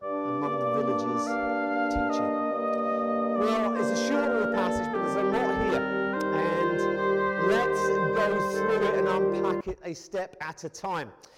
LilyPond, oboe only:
\new Staff \with { instrumentName = "Oboe" } { \time 12/8 \key g \minor \tempo 4. = 49 d''4. f''4 ees''4. d''8 c''8 bes'8 a'8 | g'8 a'8 bes'8 c''1 r8 | }